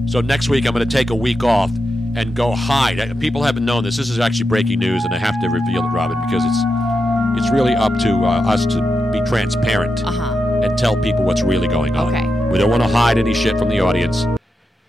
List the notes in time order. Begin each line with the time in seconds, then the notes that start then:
Already playing: A#1 A#2 F3 A#3 C#4 C#5
4.79 A#1 G#5
5.66 D#5
5.74 F#5 C#6
6.21 A#3
6.39 D#4
6.67 G#4 F5
7.16 G#3 F6
8.59 D#5
9.53 D#5
11.42 C5
12.39 C#5
12.88 G#4
12.99 A#4
13.35 D#5
13.82 A#4